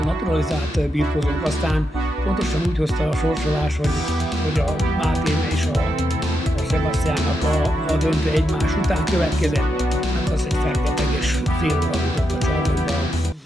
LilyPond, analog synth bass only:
\new Staff \with { instrumentName = "Analog synth bass" } { \clef bass \time 4/4 \key e \minor \tempo 4 = 126 d,8 d,8 d,8 d,8 d,8 d,8 d,8 a,,8 | b,,8 b,,8 b,,8 b,,8 b,,8 b,,8 b,,8 d,8 | e,8 e,8 e,8 e,8 e,8 e,8 e,8 e,8 | e,8 e,8 e,8 e,8 e,8 e,8 e,8 d,8~ |
d,8 d,8 d,8 d,8 d,8 d,8 d,8 d,8 | b,,8 b,,8 b,,8 b,,8 b,,8 b,,8 b,,8 b,,8 | e,8 e,8 e,8 e,8 e,8 e,8 e,8 e,8 | }